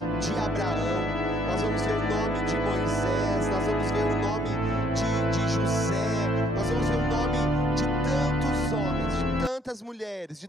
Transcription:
0, 0, Header, 1, 2, 480
1, 0, Start_track
1, 0, Key_signature, 0, "minor"
1, 0, Tempo, 1107011
1, 953, Tempo, 1071429
1, 1908, Time_signature, 4, 2, 24, 8
1, 3353, Tempo, 1136364
1, 4162, End_track
2, 0, Start_track
2, 0, Title_t, "Pipe organ"
2, 0, Program_c, 0, 19
2, 0, Note_on_c, 0, 32, 58
2, 0, Note_on_c, 0, 44, 61
2, 0, Note_on_c, 0, 59, 50
2, 0, Note_on_c, 0, 62, 52
2, 0, Note_on_c, 0, 64, 51
2, 0, Note_on_c, 0, 71, 95
2, 202, Note_off_c, 0, 71, 0
2, 244, Note_on_c, 0, 76, 98
2, 708, Note_off_c, 0, 76, 0
2, 722, Note_on_c, 0, 74, 109
2, 920, Note_off_c, 0, 74, 0
2, 958, Note_on_c, 0, 71, 103
2, 1418, Note_off_c, 0, 71, 0
2, 1434, Note_on_c, 0, 68, 103
2, 1889, Note_off_c, 0, 32, 0
2, 1890, Note_off_c, 0, 44, 0
2, 1890, Note_off_c, 0, 59, 0
2, 1890, Note_off_c, 0, 62, 0
2, 1890, Note_off_c, 0, 64, 0
2, 1896, Note_off_c, 0, 68, 0
2, 1909, Note_on_c, 0, 57, 53
2, 1910, Note_on_c, 0, 33, 71
2, 1910, Note_on_c, 0, 45, 65
2, 1910, Note_on_c, 0, 64, 57
2, 1912, Note_on_c, 0, 60, 56
2, 1913, Note_on_c, 0, 69, 94
2, 2114, Note_off_c, 0, 69, 0
2, 2149, Note_on_c, 0, 71, 97
2, 2614, Note_off_c, 0, 71, 0
2, 2628, Note_on_c, 0, 72, 86
2, 2833, Note_off_c, 0, 72, 0
2, 2851, Note_off_c, 0, 33, 0
2, 2851, Note_off_c, 0, 45, 0
2, 2851, Note_off_c, 0, 57, 0
2, 2851, Note_off_c, 0, 64, 0
2, 2853, Note_off_c, 0, 60, 0
2, 2866, Note_on_c, 0, 26, 69
2, 2866, Note_on_c, 0, 59, 52
2, 2867, Note_on_c, 0, 38, 66
2, 2867, Note_on_c, 0, 62, 51
2, 2868, Note_on_c, 0, 65, 54
2, 2868, Note_on_c, 0, 74, 104
2, 3338, Note_off_c, 0, 74, 0
2, 3352, Note_on_c, 0, 71, 87
2, 3817, Note_off_c, 0, 26, 0
2, 3817, Note_off_c, 0, 38, 0
2, 3817, Note_off_c, 0, 59, 0
2, 3817, Note_off_c, 0, 62, 0
2, 3818, Note_off_c, 0, 65, 0
2, 3820, Note_off_c, 0, 71, 0
2, 3829, Note_on_c, 0, 57, 46
2, 3830, Note_on_c, 0, 28, 52
2, 3831, Note_on_c, 0, 40, 51
2, 3831, Note_on_c, 0, 60, 44
2, 3833, Note_on_c, 0, 64, 43
2, 3833, Note_on_c, 0, 76, 91
2, 4162, Note_off_c, 0, 28, 0
2, 4162, Note_off_c, 0, 40, 0
2, 4162, Note_off_c, 0, 57, 0
2, 4162, Note_off_c, 0, 60, 0
2, 4162, Note_off_c, 0, 64, 0
2, 4162, Note_off_c, 0, 76, 0
2, 4162, End_track
0, 0, End_of_file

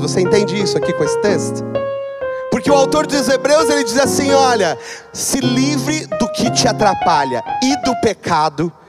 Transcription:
0, 0, Header, 1, 2, 480
1, 0, Start_track
1, 0, Key_signature, -5, "major"
1, 0, Tempo, 689655
1, 1855, Time_signature, 4, 2, 24, 8
1, 5638, End_track
2, 0, Start_track
2, 0, Title_t, "Grand piano"
2, 0, Program_c, 0, 0
2, 0, Note_on_c, 0, 49, 51
2, 0, Note_on_c, 0, 53, 52
2, 0, Note_on_c, 0, 60, 53
2, 175, Note_on_c, 0, 70, 84
2, 417, Note_on_c, 0, 68, 80
2, 422, Note_off_c, 0, 70, 0
2, 574, Note_on_c, 0, 72, 105
2, 581, Note_off_c, 0, 68, 0
2, 733, Note_on_c, 0, 70, 94
2, 739, Note_off_c, 0, 72, 0
2, 864, Note_off_c, 0, 49, 0
2, 866, Note_off_c, 0, 53, 0
2, 869, Note_off_c, 0, 60, 0
2, 889, Note_on_c, 0, 46, 57
2, 892, Note_on_c, 0, 56, 47
2, 896, Note_on_c, 0, 68, 82
2, 897, Note_on_c, 0, 61, 63
2, 899, Note_off_c, 0, 70, 0
2, 1218, Note_on_c, 0, 73, 100
2, 1225, Note_off_c, 0, 68, 0
2, 1234, Note_off_c, 0, 46, 0
2, 1236, Note_off_c, 0, 56, 0
2, 1238, Note_off_c, 0, 61, 0
2, 1514, Note_off_c, 0, 73, 0
2, 1540, Note_on_c, 0, 72, 89
2, 1855, Note_on_c, 0, 51, 53
2, 1860, Note_on_c, 0, 54, 50
2, 1864, Note_on_c, 0, 61, 55
2, 1864, Note_on_c, 0, 70, 96
2, 1867, Note_off_c, 0, 72, 0
2, 2179, Note_on_c, 0, 72, 79
2, 2189, Note_off_c, 0, 70, 0
2, 2499, Note_on_c, 0, 70, 98
2, 2506, Note_off_c, 0, 72, 0
2, 2547, Note_off_c, 0, 51, 0
2, 2549, Note_off_c, 0, 54, 0
2, 2551, Note_off_c, 0, 61, 0
2, 2813, Note_on_c, 0, 44, 52
2, 2818, Note_on_c, 0, 54, 55
2, 2821, Note_on_c, 0, 66, 77
2, 2822, Note_on_c, 0, 60, 59
2, 2827, Note_off_c, 0, 70, 0
2, 2982, Note_off_c, 0, 66, 0
2, 2983, Note_on_c, 0, 70, 100
2, 3156, Note_off_c, 0, 44, 0
2, 3159, Note_off_c, 0, 54, 0
2, 3161, Note_off_c, 0, 60, 0
2, 3671, Note_off_c, 0, 70, 0
2, 3776, Note_on_c, 0, 49, 60
2, 3778, Note_on_c, 0, 53, 54
2, 3781, Note_on_c, 0, 60, 65
2, 4118, Note_off_c, 0, 49, 0
2, 4119, Note_off_c, 0, 53, 0
2, 4120, Note_off_c, 0, 60, 0
2, 4257, Note_on_c, 0, 75, 84
2, 4494, Note_on_c, 0, 49, 53
2, 4494, Note_on_c, 0, 77, 92
2, 4498, Note_on_c, 0, 53, 42
2, 4501, Note_on_c, 0, 60, 55
2, 4503, Note_off_c, 0, 75, 0
2, 4710, Note_off_c, 0, 49, 0
2, 4713, Note_off_c, 0, 53, 0
2, 4714, Note_off_c, 0, 60, 0
2, 4732, Note_on_c, 0, 80, 106
2, 4742, Note_off_c, 0, 77, 0
2, 4883, Note_on_c, 0, 78, 102
2, 4888, Note_off_c, 0, 80, 0
2, 4969, Note_on_c, 0, 82, 93
2, 4976, Note_off_c, 0, 78, 0
2, 5194, Note_on_c, 0, 79, 76
2, 5196, Note_off_c, 0, 82, 0
2, 5209, Note_on_c, 0, 80, 92
2, 5216, Note_off_c, 0, 79, 0
2, 5352, Note_off_c, 0, 80, 0
2, 5361, Note_on_c, 0, 78, 92
2, 5396, Note_off_c, 0, 78, 0
2, 5452, Note_on_c, 0, 77, 93
2, 5638, Note_off_c, 0, 77, 0
2, 5638, End_track
0, 0, End_of_file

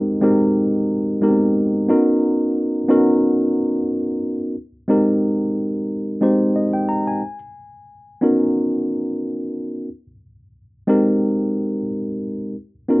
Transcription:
0, 0, Header, 1, 2, 480
1, 0, Start_track
1, 0, Key_signature, -4, "major"
1, 0, Tempo, 666667
1, 1352, Time_signature, 4, 2, 24, 8
1, 9360, End_track
2, 0, Start_track
2, 0, Title_t, "Tine electric piano"
2, 0, Program_c, 0, 4
2, 0, Control_c, 0, 64, 127
2, 0, Note_on_c, 0, 56, 83
2, 0, Note_on_c, 0, 60, 70
2, 0, Note_on_c, 0, 63, 73
2, 0, Note_on_c, 0, 67, 73
2, 0, Note_on_c, 0, 70, 79
2, 153, Note_off_c, 0, 56, 0
2, 153, Note_on_c, 0, 56, 75
2, 158, Note_off_c, 0, 60, 0
2, 158, Note_on_c, 0, 60, 64
2, 165, Note_off_c, 0, 63, 0
2, 165, Note_off_c, 0, 67, 0
2, 165, Note_on_c, 0, 63, 67
2, 165, Note_on_c, 0, 67, 69
2, 171, Note_off_c, 0, 70, 0
2, 171, Note_on_c, 0, 70, 79
2, 496, Note_off_c, 0, 56, 0
2, 498, Note_off_c, 0, 60, 0
2, 502, Note_off_c, 0, 63, 0
2, 502, Note_off_c, 0, 67, 0
2, 505, Note_off_c, 0, 70, 0
2, 874, Note_on_c, 0, 56, 75
2, 879, Note_on_c, 0, 59, 50
2, 885, Note_on_c, 0, 63, 64
2, 887, Note_on_c, 0, 67, 64
2, 889, Note_on_c, 0, 70, 73
2, 926, Note_off_c, 0, 59, 0
2, 926, Note_on_c, 0, 60, 58
2, 1353, Note_off_c, 0, 56, 0
2, 1356, Note_off_c, 0, 63, 0
2, 1356, Note_on_c, 0, 59, 73
2, 1359, Note_off_c, 0, 67, 0
2, 1360, Control_c, 0, 64, 0
2, 1361, Note_off_c, 0, 70, 0
2, 1363, Note_on_c, 0, 61, 65
2, 1365, Note_on_c, 0, 63, 70
2, 1367, Note_on_c, 0, 66, 70
2, 1371, Note_on_c, 0, 70, 80
2, 1379, Note_off_c, 0, 60, 0
2, 1504, Control_c, 0, 64, 127
2, 2030, Note_off_c, 0, 59, 0
2, 2033, Note_off_c, 0, 61, 0
2, 2034, Note_off_c, 0, 63, 0
2, 2035, Note_off_c, 0, 66, 0
2, 2037, Note_off_c, 0, 70, 0
2, 2076, Note_on_c, 0, 59, 77
2, 2080, Note_on_c, 0, 61, 73
2, 2082, Note_on_c, 0, 63, 73
2, 2088, Note_on_c, 0, 66, 73
2, 2092, Note_on_c, 0, 70, 88
2, 2750, Note_off_c, 0, 59, 0
2, 2751, Note_off_c, 0, 61, 0
2, 2753, Note_off_c, 0, 63, 0
2, 2756, Note_off_c, 0, 66, 0
2, 2758, Note_off_c, 0, 70, 0
2, 3282, Control_c, 0, 64, 0
2, 3399, Control_c, 0, 64, 127
2, 3513, Note_on_c, 0, 56, 75
2, 3519, Note_on_c, 0, 60, 69
2, 3525, Note_on_c, 0, 63, 75
2, 3528, Note_on_c, 0, 67, 69
2, 3532, Note_on_c, 0, 70, 82
2, 3856, Note_off_c, 0, 56, 0
2, 3859, Note_off_c, 0, 60, 0
2, 3862, Note_off_c, 0, 63, 0
2, 3863, Note_off_c, 0, 67, 0
2, 3865, Note_off_c, 0, 70, 0
2, 4471, Note_on_c, 0, 56, 69
2, 4476, Note_on_c, 0, 60, 67
2, 4479, Note_on_c, 0, 63, 62
2, 4483, Note_on_c, 0, 67, 67
2, 4487, Note_on_c, 0, 72, 71
2, 4721, Note_on_c, 0, 75, 54
2, 4815, Note_off_c, 0, 56, 0
2, 4817, Note_off_c, 0, 60, 0
2, 4819, Note_off_c, 0, 63, 0
2, 4821, Note_off_c, 0, 67, 0
2, 4823, Note_off_c, 0, 72, 0
2, 4840, Note_off_c, 0, 75, 0
2, 4849, Note_on_c, 0, 79, 57
2, 4951, Note_off_c, 0, 79, 0
2, 4958, Note_on_c, 0, 82, 69
2, 5078, Note_off_c, 0, 82, 0
2, 5094, Note_on_c, 0, 80, 59
2, 5202, Control_c, 0, 64, 0
2, 5316, Note_off_c, 0, 80, 0
2, 5331, Control_c, 0, 64, 127
2, 5913, Note_on_c, 0, 59, 73
2, 5917, Note_on_c, 0, 61, 65
2, 5921, Note_on_c, 0, 63, 69
2, 5926, Note_on_c, 0, 66, 64
2, 5930, Note_on_c, 0, 70, 76
2, 6086, Note_off_c, 0, 59, 0
2, 6088, Note_off_c, 0, 61, 0
2, 6090, Note_off_c, 0, 63, 0
2, 6093, Note_off_c, 0, 66, 0
2, 6095, Note_off_c, 0, 70, 0
2, 7122, Control_c, 0, 64, 0
2, 7250, Control_c, 0, 64, 127
2, 7828, Note_on_c, 0, 56, 80
2, 7832, Note_on_c, 0, 60, 78
2, 7840, Note_on_c, 0, 63, 69
2, 7842, Note_on_c, 0, 67, 74
2, 7844, Note_on_c, 0, 70, 87
2, 8506, Note_off_c, 0, 56, 0
2, 8508, Note_off_c, 0, 60, 0
2, 8512, Note_off_c, 0, 63, 0
2, 8513, Note_off_c, 0, 67, 0
2, 8514, Note_off_c, 0, 70, 0
2, 9042, Control_c, 0, 64, 0
2, 9178, Control_c, 0, 64, 127
2, 9277, Note_on_c, 0, 59, 68
2, 9280, Note_on_c, 0, 61, 64
2, 9285, Note_on_c, 0, 63, 62
2, 9289, Note_on_c, 0, 66, 60
2, 9291, Note_on_c, 0, 70, 71
2, 9360, Note_off_c, 0, 59, 0
2, 9360, Note_off_c, 0, 61, 0
2, 9360, Note_off_c, 0, 63, 0
2, 9360, Note_off_c, 0, 66, 0
2, 9360, Note_off_c, 0, 70, 0
2, 9360, End_track
0, 0, End_of_file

